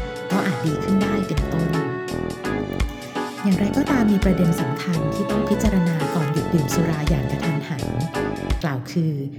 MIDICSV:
0, 0, Header, 1, 7, 480
1, 0, Start_track
1, 0, Key_signature, 3, "minor"
1, 0, Tempo, 712589
1, 447, Time_signature, 4, 2, 24, 8
1, 5798, End_track
2, 0, Start_track
2, 0, Title_t, "Alto saxophone"
2, 0, Program_c, 0, 65
2, 0, Note_on_c, 0, 71, 112
2, 454, Note_off_c, 0, 71, 0
2, 460, Note_on_c, 0, 69, 111
2, 948, Note_on_c, 0, 66, 90
2, 958, Note_off_c, 0, 69, 0
2, 1897, Note_off_c, 0, 66, 0
2, 2860, Note_on_c, 0, 69, 97
2, 3339, Note_on_c, 0, 73, 108
2, 3349, Note_off_c, 0, 69, 0
2, 3727, Note_on_c, 0, 71, 104
2, 3737, Note_off_c, 0, 73, 0
2, 4058, Note_on_c, 0, 69, 93
2, 4068, Note_off_c, 0, 71, 0
2, 4532, Note_off_c, 0, 69, 0
2, 5798, End_track
3, 0, Start_track
3, 0, Title_t, "String section"
3, 0, Program_c, 1, 48
3, 0, Note_on_c, 1, 61, 90
3, 0, Note_on_c, 1, 69, 90
3, 0, Note_on_c, 1, 78, 99
3, 427, Note_off_c, 1, 78, 0
3, 428, Note_off_c, 1, 61, 0
3, 428, Note_off_c, 1, 69, 0
3, 447, Note_on_c, 1, 61, 83
3, 447, Note_on_c, 1, 76, 91
3, 449, Note_on_c, 1, 69, 85
3, 1388, Note_off_c, 1, 61, 0
3, 1388, Note_off_c, 1, 76, 0
3, 1389, Note_off_c, 1, 69, 0
3, 1414, Note_on_c, 1, 59, 81
3, 1414, Note_on_c, 1, 74, 104
3, 1417, Note_on_c, 1, 68, 88
3, 2351, Note_off_c, 1, 59, 0
3, 2352, Note_off_c, 1, 74, 0
3, 2353, Note_off_c, 1, 68, 0
3, 2368, Note_on_c, 1, 78, 98
3, 2369, Note_on_c, 1, 69, 89
3, 2371, Note_on_c, 1, 61, 93
3, 3308, Note_off_c, 1, 78, 0
3, 3309, Note_off_c, 1, 69, 0
3, 3310, Note_off_c, 1, 61, 0
3, 3326, Note_on_c, 1, 64, 90
3, 3328, Note_on_c, 1, 81, 103
3, 3329, Note_on_c, 1, 73, 89
3, 4267, Note_off_c, 1, 64, 0
3, 4268, Note_off_c, 1, 73, 0
3, 4268, Note_off_c, 1, 81, 0
3, 4288, Note_on_c, 1, 76, 94
3, 4289, Note_on_c, 1, 81, 101
3, 4290, Note_on_c, 1, 66, 89
3, 5228, Note_off_c, 1, 76, 0
3, 5228, Note_off_c, 1, 81, 0
3, 5229, Note_off_c, 1, 66, 0
3, 5243, Note_on_c, 1, 80, 89
3, 5245, Note_on_c, 1, 64, 89
3, 5245, Note_on_c, 1, 74, 88
3, 5798, Note_off_c, 1, 64, 0
3, 5798, Note_off_c, 1, 74, 0
3, 5798, Note_off_c, 1, 80, 0
3, 5798, End_track
4, 0, Start_track
4, 0, Title_t, "Clean electric guitar"
4, 0, Program_c, 2, 27
4, 203, Note_on_c, 2, 61, 89
4, 210, Note_on_c, 2, 64, 91
4, 215, Note_on_c, 2, 68, 92
4, 285, Note_off_c, 2, 61, 0
4, 288, Note_off_c, 2, 64, 0
4, 291, Note_off_c, 2, 68, 0
4, 350, Note_on_c, 2, 68, 56
4, 357, Note_on_c, 2, 64, 49
4, 361, Note_on_c, 2, 61, 42
4, 400, Note_off_c, 2, 68, 0
4, 404, Note_off_c, 2, 64, 0
4, 406, Note_off_c, 2, 61, 0
4, 687, Note_on_c, 2, 61, 104
4, 693, Note_on_c, 2, 64, 106
4, 697, Note_on_c, 2, 69, 123
4, 767, Note_off_c, 2, 61, 0
4, 770, Note_off_c, 2, 64, 0
4, 772, Note_off_c, 2, 69, 0
4, 1167, Note_on_c, 2, 61, 86
4, 1172, Note_on_c, 2, 64, 96
4, 1178, Note_on_c, 2, 69, 93
4, 1247, Note_off_c, 2, 61, 0
4, 1249, Note_off_c, 2, 64, 0
4, 1253, Note_off_c, 2, 69, 0
4, 1643, Note_on_c, 2, 59, 83
4, 1650, Note_on_c, 2, 62, 82
4, 1655, Note_on_c, 2, 68, 98
4, 1725, Note_off_c, 2, 59, 0
4, 1728, Note_off_c, 2, 62, 0
4, 1731, Note_off_c, 2, 68, 0
4, 2126, Note_on_c, 2, 59, 92
4, 2131, Note_on_c, 2, 62, 92
4, 2135, Note_on_c, 2, 68, 91
4, 2207, Note_off_c, 2, 59, 0
4, 2209, Note_off_c, 2, 62, 0
4, 2211, Note_off_c, 2, 68, 0
4, 2273, Note_on_c, 2, 68, 58
4, 2278, Note_on_c, 2, 62, 48
4, 2284, Note_on_c, 2, 59, 44
4, 2322, Note_off_c, 2, 68, 0
4, 2325, Note_off_c, 2, 62, 0
4, 2327, Note_off_c, 2, 59, 0
4, 2604, Note_on_c, 2, 61, 84
4, 2611, Note_on_c, 2, 64, 100
4, 2616, Note_on_c, 2, 69, 96
4, 2686, Note_off_c, 2, 61, 0
4, 2689, Note_off_c, 2, 64, 0
4, 2692, Note_off_c, 2, 69, 0
4, 3086, Note_on_c, 2, 61, 90
4, 3091, Note_on_c, 2, 64, 102
4, 3096, Note_on_c, 2, 69, 94
4, 3166, Note_off_c, 2, 61, 0
4, 3169, Note_off_c, 2, 64, 0
4, 3172, Note_off_c, 2, 69, 0
4, 3565, Note_on_c, 2, 57, 86
4, 3568, Note_on_c, 2, 61, 85
4, 3574, Note_on_c, 2, 68, 87
4, 3646, Note_off_c, 2, 57, 0
4, 3647, Note_off_c, 2, 61, 0
4, 3650, Note_off_c, 2, 68, 0
4, 4042, Note_on_c, 2, 57, 92
4, 4049, Note_on_c, 2, 61, 92
4, 4052, Note_on_c, 2, 68, 100
4, 4124, Note_off_c, 2, 57, 0
4, 4128, Note_off_c, 2, 61, 0
4, 4130, Note_off_c, 2, 68, 0
4, 4183, Note_on_c, 2, 68, 54
4, 4191, Note_on_c, 2, 61, 49
4, 4197, Note_on_c, 2, 57, 42
4, 4237, Note_off_c, 2, 68, 0
4, 4241, Note_off_c, 2, 61, 0
4, 4244, Note_off_c, 2, 57, 0
4, 4521, Note_on_c, 2, 61, 107
4, 4527, Note_on_c, 2, 64, 102
4, 4533, Note_on_c, 2, 69, 113
4, 4604, Note_off_c, 2, 61, 0
4, 4607, Note_off_c, 2, 64, 0
4, 4610, Note_off_c, 2, 69, 0
4, 4999, Note_on_c, 2, 61, 84
4, 5005, Note_on_c, 2, 64, 89
4, 5012, Note_on_c, 2, 69, 99
4, 5083, Note_off_c, 2, 61, 0
4, 5086, Note_off_c, 2, 64, 0
4, 5089, Note_off_c, 2, 69, 0
4, 5483, Note_on_c, 2, 59, 93
4, 5490, Note_on_c, 2, 62, 95
4, 5496, Note_on_c, 2, 68, 82
4, 5564, Note_off_c, 2, 59, 0
4, 5568, Note_off_c, 2, 62, 0
4, 5571, Note_off_c, 2, 68, 0
4, 5798, End_track
5, 0, Start_track
5, 0, Title_t, "FM electric piano"
5, 0, Program_c, 3, 5
5, 207, Note_on_c, 3, 61, 91
5, 207, Note_on_c, 3, 64, 95
5, 208, Note_on_c, 3, 68, 91
5, 208, Note_on_c, 3, 71, 98
5, 313, Note_off_c, 3, 61, 0
5, 313, Note_off_c, 3, 64, 0
5, 313, Note_off_c, 3, 68, 0
5, 313, Note_off_c, 3, 71, 0
5, 686, Note_on_c, 3, 64, 93
5, 687, Note_on_c, 3, 61, 105
5, 689, Note_on_c, 3, 68, 87
5, 689, Note_on_c, 3, 69, 116
5, 793, Note_off_c, 3, 61, 0
5, 793, Note_off_c, 3, 64, 0
5, 794, Note_off_c, 3, 68, 0
5, 794, Note_off_c, 3, 69, 0
5, 1168, Note_on_c, 3, 61, 93
5, 1170, Note_on_c, 3, 64, 84
5, 1170, Note_on_c, 3, 68, 87
5, 1171, Note_on_c, 3, 69, 107
5, 1274, Note_off_c, 3, 61, 0
5, 1274, Note_off_c, 3, 64, 0
5, 1275, Note_off_c, 3, 68, 0
5, 1275, Note_off_c, 3, 69, 0
5, 1649, Note_on_c, 3, 59, 100
5, 1650, Note_on_c, 3, 62, 99
5, 1653, Note_on_c, 3, 66, 98
5, 1655, Note_on_c, 3, 68, 114
5, 1754, Note_off_c, 3, 59, 0
5, 1755, Note_off_c, 3, 62, 0
5, 1756, Note_off_c, 3, 66, 0
5, 1757, Note_off_c, 3, 68, 0
5, 2123, Note_on_c, 3, 62, 93
5, 2124, Note_on_c, 3, 59, 97
5, 2128, Note_on_c, 3, 66, 83
5, 2128, Note_on_c, 3, 68, 102
5, 2231, Note_off_c, 3, 62, 0
5, 2232, Note_off_c, 3, 59, 0
5, 2233, Note_off_c, 3, 68, 0
5, 2234, Note_off_c, 3, 66, 0
5, 2609, Note_on_c, 3, 57, 93
5, 2612, Note_on_c, 3, 61, 89
5, 2612, Note_on_c, 3, 64, 90
5, 2613, Note_on_c, 3, 68, 101
5, 2714, Note_off_c, 3, 57, 0
5, 2716, Note_off_c, 3, 61, 0
5, 2716, Note_off_c, 3, 64, 0
5, 2716, Note_off_c, 3, 68, 0
5, 3084, Note_on_c, 3, 57, 99
5, 3086, Note_on_c, 3, 61, 82
5, 3087, Note_on_c, 3, 64, 94
5, 3088, Note_on_c, 3, 68, 92
5, 3192, Note_off_c, 3, 57, 0
5, 3192, Note_off_c, 3, 61, 0
5, 3193, Note_off_c, 3, 64, 0
5, 3193, Note_off_c, 3, 68, 0
5, 3561, Note_on_c, 3, 59, 114
5, 3561, Note_on_c, 3, 61, 95
5, 3562, Note_on_c, 3, 64, 90
5, 3564, Note_on_c, 3, 68, 110
5, 3670, Note_off_c, 3, 59, 0
5, 3670, Note_off_c, 3, 61, 0
5, 3671, Note_off_c, 3, 64, 0
5, 3672, Note_off_c, 3, 68, 0
5, 4045, Note_on_c, 3, 59, 95
5, 4046, Note_on_c, 3, 61, 92
5, 4048, Note_on_c, 3, 64, 91
5, 4049, Note_on_c, 3, 68, 114
5, 4152, Note_off_c, 3, 59, 0
5, 4152, Note_off_c, 3, 61, 0
5, 4153, Note_off_c, 3, 64, 0
5, 4154, Note_off_c, 3, 68, 0
5, 4529, Note_on_c, 3, 57, 95
5, 4529, Note_on_c, 3, 61, 98
5, 4532, Note_on_c, 3, 64, 95
5, 4534, Note_on_c, 3, 68, 107
5, 4634, Note_off_c, 3, 57, 0
5, 4634, Note_off_c, 3, 61, 0
5, 4635, Note_off_c, 3, 64, 0
5, 4636, Note_off_c, 3, 68, 0
5, 5005, Note_on_c, 3, 57, 98
5, 5005, Note_on_c, 3, 61, 85
5, 5008, Note_on_c, 3, 64, 79
5, 5009, Note_on_c, 3, 68, 93
5, 5112, Note_off_c, 3, 57, 0
5, 5112, Note_off_c, 3, 61, 0
5, 5113, Note_off_c, 3, 64, 0
5, 5114, Note_off_c, 3, 68, 0
5, 5491, Note_on_c, 3, 59, 93
5, 5492, Note_on_c, 3, 62, 95
5, 5493, Note_on_c, 3, 68, 121
5, 5494, Note_on_c, 3, 66, 93
5, 5595, Note_off_c, 3, 59, 0
5, 5595, Note_off_c, 3, 62, 0
5, 5596, Note_off_c, 3, 66, 0
5, 5596, Note_off_c, 3, 68, 0
5, 5798, End_track
6, 0, Start_track
6, 0, Title_t, "Tuba"
6, 0, Program_c, 4, 58
6, 451, Note_on_c, 4, 30, 89
6, 676, Note_off_c, 4, 30, 0
6, 690, Note_on_c, 4, 30, 102
6, 827, Note_off_c, 4, 30, 0
6, 933, Note_on_c, 4, 37, 98
6, 1157, Note_off_c, 4, 37, 0
6, 1412, Note_on_c, 4, 28, 102
6, 1547, Note_off_c, 4, 28, 0
6, 1653, Note_on_c, 4, 32, 95
6, 1788, Note_off_c, 4, 32, 0
6, 1800, Note_on_c, 4, 30, 88
6, 1886, Note_off_c, 4, 30, 0
6, 2373, Note_on_c, 4, 30, 103
6, 2597, Note_off_c, 4, 30, 0
6, 2616, Note_on_c, 4, 30, 107
6, 2750, Note_off_c, 4, 30, 0
6, 2852, Note_on_c, 4, 37, 91
6, 3077, Note_off_c, 4, 37, 0
6, 3330, Note_on_c, 4, 33, 97
6, 3467, Note_off_c, 4, 33, 0
6, 3572, Note_on_c, 4, 37, 83
6, 3707, Note_off_c, 4, 37, 0
6, 3716, Note_on_c, 4, 35, 92
6, 3804, Note_off_c, 4, 35, 0
6, 4290, Note_on_c, 4, 30, 94
6, 4516, Note_off_c, 4, 30, 0
6, 4534, Note_on_c, 4, 30, 110
6, 4668, Note_off_c, 4, 30, 0
6, 4769, Note_on_c, 4, 37, 100
6, 4995, Note_off_c, 4, 37, 0
6, 5254, Note_on_c, 4, 28, 106
6, 5388, Note_off_c, 4, 28, 0
6, 5494, Note_on_c, 4, 32, 96
6, 5628, Note_off_c, 4, 32, 0
6, 5642, Note_on_c, 4, 30, 83
6, 5727, Note_off_c, 4, 30, 0
6, 5798, End_track
7, 0, Start_track
7, 0, Title_t, "Drums"
7, 108, Note_on_c, 9, 42, 64
7, 175, Note_off_c, 9, 42, 0
7, 204, Note_on_c, 9, 46, 66
7, 271, Note_off_c, 9, 46, 0
7, 447, Note_on_c, 9, 42, 90
7, 514, Note_off_c, 9, 42, 0
7, 593, Note_on_c, 9, 42, 52
7, 660, Note_off_c, 9, 42, 0
7, 680, Note_on_c, 9, 42, 75
7, 747, Note_off_c, 9, 42, 0
7, 829, Note_on_c, 9, 42, 35
7, 897, Note_off_c, 9, 42, 0
7, 924, Note_on_c, 9, 42, 95
7, 927, Note_on_c, 9, 36, 98
7, 928, Note_on_c, 9, 37, 119
7, 991, Note_off_c, 9, 42, 0
7, 995, Note_off_c, 9, 36, 0
7, 995, Note_off_c, 9, 37, 0
7, 1073, Note_on_c, 9, 42, 51
7, 1140, Note_off_c, 9, 42, 0
7, 1168, Note_on_c, 9, 42, 81
7, 1235, Note_off_c, 9, 42, 0
7, 1402, Note_on_c, 9, 42, 97
7, 1469, Note_off_c, 9, 42, 0
7, 1551, Note_on_c, 9, 42, 58
7, 1618, Note_off_c, 9, 42, 0
7, 1649, Note_on_c, 9, 42, 63
7, 1716, Note_off_c, 9, 42, 0
7, 1885, Note_on_c, 9, 42, 97
7, 1888, Note_on_c, 9, 37, 108
7, 1889, Note_on_c, 9, 36, 113
7, 1953, Note_off_c, 9, 42, 0
7, 1956, Note_off_c, 9, 36, 0
7, 1956, Note_off_c, 9, 37, 0
7, 2032, Note_on_c, 9, 42, 66
7, 2099, Note_off_c, 9, 42, 0
7, 2123, Note_on_c, 9, 46, 70
7, 2190, Note_off_c, 9, 46, 0
7, 2276, Note_on_c, 9, 42, 36
7, 2343, Note_off_c, 9, 42, 0
7, 2368, Note_on_c, 9, 42, 92
7, 2435, Note_off_c, 9, 42, 0
7, 2516, Note_on_c, 9, 42, 54
7, 2584, Note_off_c, 9, 42, 0
7, 2604, Note_on_c, 9, 42, 77
7, 2671, Note_off_c, 9, 42, 0
7, 2750, Note_on_c, 9, 42, 35
7, 2818, Note_off_c, 9, 42, 0
7, 2842, Note_on_c, 9, 42, 99
7, 2846, Note_on_c, 9, 36, 113
7, 2846, Note_on_c, 9, 37, 112
7, 2910, Note_off_c, 9, 42, 0
7, 2914, Note_off_c, 9, 36, 0
7, 2914, Note_off_c, 9, 37, 0
7, 2994, Note_on_c, 9, 42, 54
7, 3061, Note_off_c, 9, 42, 0
7, 3085, Note_on_c, 9, 42, 84
7, 3153, Note_off_c, 9, 42, 0
7, 3231, Note_on_c, 9, 42, 39
7, 3299, Note_off_c, 9, 42, 0
7, 3323, Note_on_c, 9, 42, 96
7, 3391, Note_off_c, 9, 42, 0
7, 3472, Note_on_c, 9, 42, 57
7, 3539, Note_off_c, 9, 42, 0
7, 3567, Note_on_c, 9, 42, 54
7, 3634, Note_off_c, 9, 42, 0
7, 3714, Note_on_c, 9, 42, 34
7, 3782, Note_off_c, 9, 42, 0
7, 3807, Note_on_c, 9, 42, 103
7, 3808, Note_on_c, 9, 36, 106
7, 3810, Note_on_c, 9, 37, 101
7, 3875, Note_off_c, 9, 36, 0
7, 3875, Note_off_c, 9, 42, 0
7, 3878, Note_off_c, 9, 37, 0
7, 3951, Note_on_c, 9, 42, 63
7, 4018, Note_off_c, 9, 42, 0
7, 4040, Note_on_c, 9, 46, 69
7, 4107, Note_off_c, 9, 46, 0
7, 4194, Note_on_c, 9, 42, 39
7, 4262, Note_off_c, 9, 42, 0
7, 4286, Note_on_c, 9, 42, 98
7, 4353, Note_off_c, 9, 42, 0
7, 4434, Note_on_c, 9, 42, 49
7, 4502, Note_off_c, 9, 42, 0
7, 4520, Note_on_c, 9, 42, 80
7, 4588, Note_off_c, 9, 42, 0
7, 4669, Note_on_c, 9, 42, 36
7, 4736, Note_off_c, 9, 42, 0
7, 4761, Note_on_c, 9, 42, 102
7, 4765, Note_on_c, 9, 37, 116
7, 4766, Note_on_c, 9, 36, 109
7, 4828, Note_off_c, 9, 42, 0
7, 4832, Note_off_c, 9, 37, 0
7, 4833, Note_off_c, 9, 36, 0
7, 4912, Note_on_c, 9, 42, 48
7, 4980, Note_off_c, 9, 42, 0
7, 5007, Note_on_c, 9, 42, 78
7, 5075, Note_off_c, 9, 42, 0
7, 5246, Note_on_c, 9, 42, 93
7, 5313, Note_off_c, 9, 42, 0
7, 5392, Note_on_c, 9, 42, 59
7, 5460, Note_off_c, 9, 42, 0
7, 5487, Note_on_c, 9, 42, 58
7, 5555, Note_off_c, 9, 42, 0
7, 5632, Note_on_c, 9, 42, 36
7, 5700, Note_off_c, 9, 42, 0
7, 5726, Note_on_c, 9, 42, 98
7, 5728, Note_on_c, 9, 36, 118
7, 5729, Note_on_c, 9, 37, 111
7, 5794, Note_off_c, 9, 42, 0
7, 5796, Note_off_c, 9, 36, 0
7, 5797, Note_off_c, 9, 37, 0
7, 5798, End_track
0, 0, End_of_file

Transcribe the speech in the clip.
ก็อาจดีขึ้นได้เป็นต้นอย่างไรก็ตามมีประเด็นสำคัญที่ต้องพิจารณาก่อนหยุดดื่มสุราอย่างกระทันหันกล่าวคือ